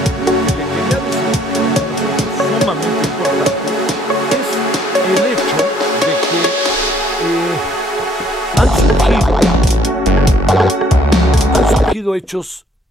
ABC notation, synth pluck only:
X:1
M:4/4
L:1/8
Q:"Swing 16ths" 1/4=141
K:F#m
V:1 name="Synth pluck"
A F6- F | c3 c c3 c | c3 c c3 c | c2 c2 c2 c2 |
z8 | z8 | z8 |]